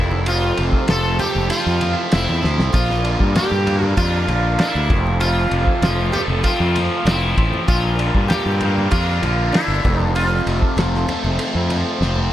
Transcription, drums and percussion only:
0.11 high conga
0.26 ride
0.57 ride
0.73 kick
0.88 snare, ride
1.19 ride, high conga, low conga
1.35 high conga
1.50 ride
1.81 ride, high conga
2.12 snare, ride
2.42 snare, low conga
2.58 snare, high conga
2.74 kick, ride
2.90 snare
3.05 ride
3.20 kick
3.35 snare, ride, low conga
3.67 ride, low conga
3.82 high conga
3.97 kick, ride
4.28 ride, high conga
4.59 snare, ride
4.90 kick, ride, low conga
5.07 high conga
5.21 ride
5.51 ride
5.67 kick
5.82 snare, ride, low conga
6.13 ride, high conga, low conga
6.30 high conga
6.44 kick, ride
6.76 ride, high conga
7.07 snare, ride
7.38 kick, ride, low conga
7.54 high conga
7.68 kick, ride
7.99 ride
8.15 kick
8.30 snare, ride, low conga
8.61 ride, high conga, low conga
8.78 high conga
8.91 kick, ride
9.23 ride, high conga
9.54 snare, ride
9.85 kick, ride, low conga
10.00 high conga
10.16 ride
10.47 ride
10.62 kick
10.77 snare, ride, low conga
10.95 snare
11.08 ride, high conga, low conga
11.24 high conga
11.39 ride
11.70 ride, high conga
12.02 snare
12.16 high conga

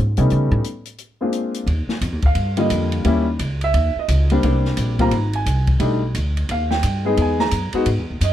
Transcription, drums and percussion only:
0.17 closed hi-hat
0.30 closed hi-hat
0.64 closed hi-hat
0.85 closed hi-hat
0.98 closed hi-hat
1.33 closed hi-hat
1.54 closed hi-hat
1.67 kick, ride
1.89 snare
2.01 kick, hi-hat pedal, ride
2.22 kick, ride
2.35 kick, ride
2.57 ride
2.70 kick, hi-hat pedal, ride
2.92 ride
3.05 kick, ride
3.39 kick, hi-hat pedal, ride
3.61 ride
3.74 kick, ride
4.08 kick, hi-hat pedal, ride
4.30 ride
4.43 kick, ride
4.65 snare
4.77 kick, hi-hat pedal, ride
4.99 kick, ride
5.11 ride
5.33 ride
5.46 kick, hi-hat pedal, ride
5.67 kick, ride
5.80 kick, ride
6.15 kick, hi-hat pedal, ride
6.37 ride
6.49 kick, ride
6.71 snare
6.83 kick, hi-hat pedal, ride
7.17 kick, ride
7.39 snare
7.51 kick, hi-hat pedal, ride
7.73 ride
7.86 kick, ride
8.21 kick, hi-hat pedal, ride

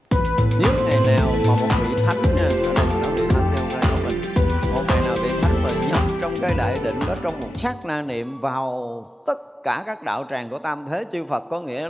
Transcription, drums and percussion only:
0.11 kick, closed hi-hat
0.25 closed hi-hat
0.38 kick, closed hi-hat
0.51 closed hi-hat
0.64 kick, clap, closed hi-hat
0.78 closed hi-hat
0.91 closed hi-hat
1.04 closed hi-hat
1.18 kick, closed hi-hat
1.44 closed hi-hat
1.58 closed hi-hat
1.71 kick, clap, closed hi-hat
1.84 closed hi-hat
1.97 closed hi-hat
2.11 closed hi-hat
2.24 kick, closed hi-hat
2.37 closed hi-hat
2.50 closed hi-hat
2.64 closed hi-hat
2.77 kick, clap, closed hi-hat
2.90 closed hi-hat
3.04 closed hi-hat
3.17 closed hi-hat
3.30 kick, closed hi-hat
3.57 closed hi-hat
3.70 closed hi-hat
3.83 kick, clap, closed hi-hat
3.96 closed hi-hat
4.10 closed hi-hat
4.23 closed hi-hat
4.36 kick, closed hi-hat
4.50 closed hi-hat
4.63 kick, closed hi-hat
4.76 closed hi-hat
4.89 kick, clap, closed hi-hat
5.03 closed hi-hat
5.16 closed hi-hat
5.29 closed hi-hat
5.42 kick, closed hi-hat
5.69 closed hi-hat
5.82 closed hi-hat
5.96 kick, clap, closed hi-hat
6.09 closed hi-hat
6.22 closed hi-hat
6.35 closed hi-hat
6.49 kick, closed hi-hat
6.62 closed hi-hat
6.75 closed hi-hat
6.89 closed hi-hat
7.02 kick, clap, closed hi-hat
7.15 clap, closed hi-hat
7.28 closed hi-hat
7.42 closed hi-hat
7.55 kick, closed hi-hat
7.81 closed hi-hat
7.95 closed hi-hat
8.08 kick, clap, closed hi-hat
8.21 closed hi-hat
8.35 closed hi-hat
8.48 closed hi-hat

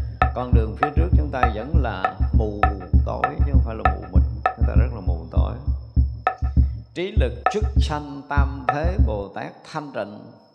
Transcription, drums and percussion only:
0.22 bombo rim, bombo low
0.53 bombo low
0.83 bombo rim
0.97 bombo low
1.13 bombo low
1.43 bombo rim, bombo low
1.74 bombo low
2.04 bombo rim
2.20 bombo low
2.34 bombo low
2.63 bombo rim, bombo low
2.93 bombo low
3.24 bombo rim
3.39 bombo low
3.54 bombo low
3.85 bombo rim, bombo low
4.15 bombo low
4.46 bombo rim
4.61 bombo low
4.76 bombo low
5.07 bombo low
5.36 bombo low
5.67 bombo low
5.97 bombo low
6.27 bombo rim
6.42 bombo low
6.57 bombo low
7.17 bombo low
7.46 bombo rim
7.61 bombo low
7.76 bombo low
8.37 bombo low
8.69 bombo rim
8.84 bombo low
8.99 bombo low

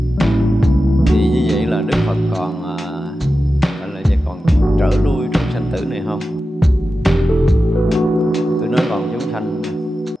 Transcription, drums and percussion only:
0.20 snare, closed hi-hat
0.63 kick, shaker
1.06 closed hi-hat
1.49 closed hi-hat, shaker
1.92 snare, closed hi-hat
2.34 shaker
2.78 closed hi-hat
3.20 shaker
3.62 snare, closed hi-hat
4.05 kick, shaker
4.48 kick, closed hi-hat
4.91 closed hi-hat, shaker
5.34 snare, closed hi-hat
5.77 shaker
6.21 closed hi-hat
6.62 kick, shaker
7.05 snare, closed hi-hat
7.48 kick, shaker
7.91 closed hi-hat
8.34 closed hi-hat, shaker
8.77 snare, closed hi-hat
9.20 shaker
9.64 closed hi-hat
10.06 shaker

